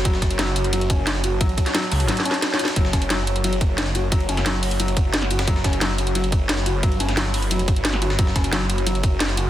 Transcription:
Already playing: F#4 C#5
0.05 F#1 F#3 A5, kick, closed hi-hat, ride
0.14 snare
0.22 kick, snare, closed hi-hat, ride
0.31 closed hi-hat, ride
0.39 F#3, snare, closed hi-hat, ride
0.47 snare
0.56 closed hi-hat, ride
0.64 closed hi-hat
0.73 F#3, closed hi-hat, ride
0.81 closed hi-hat
0.90 C#4, kick, closed hi-hat, ride
1.07 snare, closed hi-hat, ride
1.15 snare
1.24 F#4, closed hi-hat, ride
1.41 A1 F#3, kick, closed hi-hat, ride
1.49 ride
1.58 kick, closed hi-hat, ride
1.66 snare, closed hi-hat
1.74 F#3, snare, closed hi-hat, ride
1.83 snare
1.91 C#2, closed hi-hat, open hi-hat
2.00 closed hi-hat
2.08 F#3, snare, closed hi-hat, ride
2.17 snare, closed hi-hat, ride
2.25 C#4, closed hi-hat, ride
2.31 snare, closed hi-hat
2.42 snare, closed hi-hat, ride
2.51 snare
2.54 snare
2.59 F#4, closed hi-hat, ride
2.65 snare
2.68 snare, ride
2.76 F#1 F#3 F#5, kick, closed hi-hat, ride
2.85 snare
2.93 C#4, kick, snare, closed hi-hat, ride
3.02 closed hi-hat, ride
3.10 F#3, snare, closed hi-hat, ride
3.19 snare
3.27 closed hi-hat, ride
3.36 closed hi-hat
3.44 F#3, closed hi-hat, ride
3.53 closed hi-hat
3.61 kick, closed hi-hat, ride
3.78 snare, closed hi-hat, ride
3.86 snare
3.95 F#4, closed hi-hat, ride
4.12 F#1 F#3, kick, closed hi-hat, ride
4.20 ride
4.29 C#4, closed hi-hat, ride
4.37 snare, closed hi-hat
4.46 F#3, snare, closed hi-hat, ride
4.54 snare
4.63 closed hi-hat, open hi-hat
4.71 closed hi-hat
4.80 F#3, closed hi-hat, ride
4.88 closed hi-hat, ride
4.97 kick, closed hi-hat, ride
5.14 snare, closed hi-hat, ride
5.22 snare
5.30 F#4, closed hi-hat, ride
5.39 snare, ride
5.47 F#1 F#3 B5, kick, closed hi-hat, ride
5.56 snare
5.64 C#4, kick, snare, closed hi-hat, ride
5.73 closed hi-hat, ride
5.81 F#3, snare, closed hi-hat, ride
5.90 snare
5.98 closed hi-hat, ride
6.07 closed hi-hat
6.15 F#3, closed hi-hat, ride
6.24 closed hi-hat
6.32 kick, closed hi-hat, ride
6.49 snare, closed hi-hat, ride
6.58 snare
6.66 F#4, closed hi-hat, ride
6.83 G1 F#3, kick, closed hi-hat, ride
6.92 ride
7.00 C#4, closed hi-hat, ride
7.09 snare, closed hi-hat
7.17 F#3, snare, closed hi-hat, ride
7.26 snare
7.34 closed hi-hat, open hi-hat
7.42 F#1, closed hi-hat
7.51 F#3, closed hi-hat, ride
7.59 closed hi-hat, ride
7.68 G1, kick, closed hi-hat, ride
7.76 closed hi-hat
7.85 snare, closed hi-hat, ride
7.93 snare
8.02 F#4, closed hi-hat, ride
8.10 snare
8.19 F#1 F#3 F#5, kick, closed hi-hat, ride
8.27 snare
8.36 C#4, kick, snare, closed hi-hat, ride
8.44 closed hi-hat, ride
8.53 F#3, snare, closed hi-hat, ride
8.61 snare
8.70 closed hi-hat, ride
8.78 closed hi-hat
8.86 F#3, closed hi-hat, ride
8.95 closed hi-hat
9.03 kick, closed hi-hat, ride
9.20 snare, closed hi-hat, ride
9.29 snare
9.37 F#4, closed hi-hat, ride

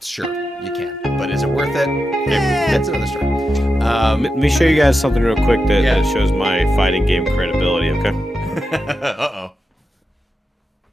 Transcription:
0.24 F4
1.04 C#2 C#4 F4 G#4
1.32 C#2
1.45 C#2
1.58 C#2 A#4
1.86 C#2
2.13 G#4
2.26 C#2
2.40 C#2
2.67 C#2
2.93 C2 G#4
3.21 C#2 C#4 F4 G#4
3.48 C#2
3.62 C#2
3.75 C#2
4.02 C#2
4.43 C#2
4.56 C#2 F4
4.83 C#2
5.10 F#1
5.36 G#1 C4 D#4 G#4
5.64 G#1
5.78 G#1
5.91 G#1 A#4
6.19 G#1
6.45 G#4
6.59 G#1
6.73 G#1
7.00 G#1
7.26 F#1 C5
7.53 G#1 C4 D#4 G#4 C5
7.81 G#1
7.94 G#1 A#4
8.08 G#1
8.35 G#1 A#4
8.61 C5
8.75 G#1
8.89 G#1 C4 D#4 G#4
9.16 G#1
9.43 F#1

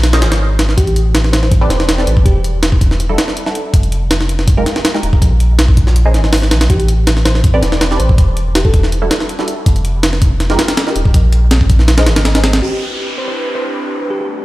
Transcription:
Already playing: A#1
0.03 snare, closed hi-hat
0.13 C#4 G#4 A#4 C5 D#5, snare, closed hi-hat
0.22 G#1, snare, closed hi-hat
0.32 snare, closed hi-hat
0.59 snare, closed hi-hat
0.69 snare
0.77 A1 G4, kick, closed hi-hat
0.87 closed hi-hat
0.96 closed hi-hat
1.15 snare, closed hi-hat
1.24 snare
1.33 C5, snare, closed hi-hat
1.43 C5, snare
1.52 kick, closed hi-hat
1.61 C4 G4 A4 B4 D5
1.70 E1 C5, snare, closed hi-hat
1.80 snare
1.89 snare, closed hi-hat
1.98 C4 G4 A4 B4 D5, snare
2.07 A1, closed hi-hat
2.17 kick
2.26 E1 G4, kick, closed hi-hat
2.35 G4
2.44 closed hi-hat
2.63 snare, closed hi-hat
2.72 kick
2.81 kick, closed hi-hat
2.91 snare
3.00 closed hi-hat
3.09 G3 D4 E4 F#4 A4
3.18 snare, closed hi-hat
3.28 snare
3.37 closed hi-hat
3.46 G3 D4 E4 F#4 A4, snare
3.55 closed hi-hat
3.74 F1, kick, closed hi-hat
3.83 closed hi-hat
3.92 closed hi-hat
4.11 snare, closed hi-hat
4.21 snare
4.29 closed hi-hat
4.39 snare
4.48 kick, closed hi-hat
4.57 G#3 D#4 F4 G4 A#4
4.66 snare, closed hi-hat
4.76 snare
4.85 snare, closed hi-hat
4.94 G#3 D#4 F4 G4 A#4, snare
5.03 D#1, closed hi-hat
5.13 kick
5.22 A#1, kick, closed hi-hat
5.40 closed hi-hat
5.59 snare, closed hi-hat
5.68 kick
5.77 kick, closed hi-hat
5.87 snare
5.96 closed hi-hat
6.05 C#4 G#4 A#4 C5 D#5
6.14 G#1, snare, closed hi-hat
6.24 snare
6.33 snare, open hi-hat
6.42 snare
6.51 A#1, snare, closed hi-hat
6.61 snare, closed hi-hat
6.70 A1 G4, kick, closed hi-hat
6.80 closed hi-hat
6.88 closed hi-hat
7.07 snare, closed hi-hat
7.17 snare
7.25 C5, snare, closed hi-hat
7.35 C5, snare
7.44 kick, closed hi-hat
7.54 C4 G4 A4 B4 D5
7.62 E1, snare, closed hi-hat
7.72 snare
7.81 snare, closed hi-hat
7.91 C4 G4 A4 B4 D5, snare
7.99 A1 C5, closed hi-hat
8.09 kick
8.18 E1, kick, closed hi-hat
8.37 closed hi-hat
8.55 G4, snare, closed hi-hat
8.65 A4, kick
8.73 A4, kick, closed hi-hat
8.83 snare
8.92 closed hi-hat
9.02 G3 D4 E4 F#4 A4
9.11 snare, closed hi-hat
9.20 snare
9.29 closed hi-hat
9.39 G3 D4 E4 F#4 A4, snare
9.48 closed hi-hat
9.66 F1, kick, closed hi-hat
9.76 closed hi-hat
9.85 closed hi-hat
10.03 snare, closed hi-hat
10.13 snare
10.22 kick, closed hi-hat
10.40 snare, closed hi-hat
10.50 G#3 D#4 F4 G4 A#4, snare
10.59 snare, closed hi-hat
10.68 snare, closed hi-hat
10.77 snare, closed hi-hat
10.87 G#3 D#4 F4 G4 A#4, snare
10.96 D#1, closed hi-hat
11.05 kick
11.14 A#1, kick, closed hi-hat
11.33 closed hi-hat
11.51 snare, closed hi-hat
11.61 kick
11.70 kick, closed hi-hat
11.79 snare
11.88 snare, closed hi-hat
11.98 C#4 G#4 A#4 C5 D#5, snare, closed hi-hat
12.06 G#1, snare, closed hi-hat
12.16 snare, closed hi-hat
12.25 snare, closed hi-hat
12.35 C#4 G#4 A#4 C5 D#5, snare, closed hi-hat
12.44 snare, closed hi-hat
12.53 snare, closed hi-hat
12.62 C4 D4 E4 G4 B4, downlifter
13.18 C5
13.28 C5
13.55 C5
14.10 G3 A3 B3 D4 F#4 G4
14.21 G4

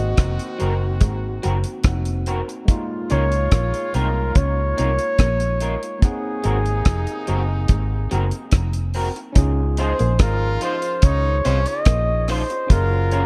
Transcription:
Already playing: G#1 D#3 A#3 C4 D#4 F#4 D#5
0.17 F1 F3, kick, cross-stick, closed hi-hat
0.39 closed hi-hat
0.58 F#1 F#3 C4 F#4 A#4, closed hi-hat
0.81 muted clean electric guitar stroke
1.01 G#1 G#3, kick, closed hi-hat
1.43 F#1 F#3 C4 F#4 A#4, closed hi-hat
1.64 closed hi-hat
1.84 F1 F3 A#3 C4 D#4 F#5, kick, cross-stick, closed hi-hat
2.05 closed hi-hat
2.26 C4 F#4 A#4, closed hi-hat
2.48 muted clean electric guitar stroke, closed hi-hat
2.65 A#2 G#3 A#3 F4, kick, closed hi-hat
2.69 D#4 F4
3.10 C#2 C#4 D#4 F4 A#4 C#5, closed hi-hat
3.32 closed hi-hat
3.51 A#1 A#3, kick, cross-stick, closed hi-hat
3.74 closed hi-hat
3.94 C2 C4 D#4 F4 A#4, closed hi-hat
4.16 muted clean electric guitar stroke
4.35 C#2 C#4 C#5, kick, closed hi-hat
4.77 C2 C4 D#4 F4 A#4, closed hi-hat
4.99 closed hi-hat
5.19 A#1 A#3, kick, cross-stick, closed hi-hat
5.40 closed hi-hat
5.60 D#4 F4 A#4, closed hi-hat
5.83 closed hi-hat
5.99 A#3 C4 D#4, kick, closed hi-hat
6.03 C3 A#3 D#4 G#4 F#5
6.44 G#1 G#3 C4 F#4 A#4, closed hi-hat
6.66 closed hi-hat
6.85 F1 F3, kick, cross-stick, closed hi-hat
7.07 closed hi-hat
7.27 F#1 F#3 C4 F#4 A#4, closed hi-hat
7.49 muted clean electric guitar stroke
7.68 G#1 G#3, kick, closed hi-hat
8.11 F#1 F#3 C4 F#4 A#4, closed hi-hat
8.31 closed hi-hat
8.51 F1 F3, kick, cross-stick, closed hi-hat
8.73 closed hi-hat
8.94 C4 F#4 A#4, open hi-hat
9.16 muted clean electric guitar stroke, closed hi-hat
9.33 C#4 D#4, kick, closed hi-hat
9.37 C#2 F4 G#4
9.77 G#3 D#4 F4 G#4 C5, closed hi-hat
9.99 A#1 A#3, closed hi-hat
10.19 G#1 F3 G#3 F4 A#4, kick, cross-stick, closed hi-hat
10.61 D#4 F4 C5, closed hi-hat
10.82 closed hi-hat
11.02 C#2 D#3 C#4 D#4 C#5, kick, closed hi-hat
11.44 C2 C#3 C4 C#4 D#4 F4 C5, closed hi-hat
11.66 D#5, closed hi-hat
11.85 A#1 A#3, kick, cross-stick, closed hi-hat
12.28 D#4 F4 C5, cross-stick, open hi-hat
12.50 muted clean electric guitar stroke, closed hi-hat
12.67 F#1 F#3 C#4 F4 G#4, kick, closed hi-hat
12.72 A#4
13.11 C#4 F4 A#4, closed hi-hat

